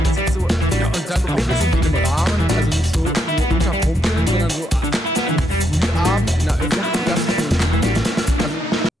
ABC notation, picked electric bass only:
X:1
M:4/4
L:1/16
Q:"Swing 16ths" 1/4=135
K:Em
V:1 name="Picked electric bass" clef=bass
z3 E,,,3 A,,, z4 z B,,, B,,, E,, z | E,,,3 E,,,3 A,,, z E,,, z E,,, z4 z | z3 E,,,3 A,,, z8 z | E,,,3 E,,,3 A,,, z E,,, z E,,, z4 z |
z3 E,,,3 A,,, z8 z |]